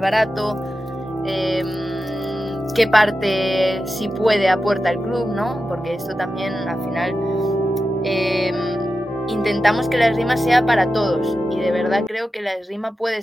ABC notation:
X:1
M:3/4
L:1/16
Q:1/4=60
K:C
V:1 name="Cornet"
f3 z e8- | e4 d8 | d8 d4 | c4 c8 |]
V:2 name="Flugelhorn"
G8- G3 z | F12 | G2 E6 D2 G2 | G2 A8- A2 |]
V:3 name="Euphonium"
C4 E4 D4 | C4 B,4 A,2 z2 | B,4 G4 F4 | E8- E2 A,2 |]
V:4 name="Trombone" clef=bass
E,2 F,2 E,3 z G,2 F,2 | E,2 D,2 G,4 F,2 E,2 | D,4 E,2 D,4- D, z | C,2 E,2 E,2 A,2 G,4 |]
V:5 name="Tuba" clef=bass
C,,12- | C,,12 | B,,,12 | C,,8 D,,4 |]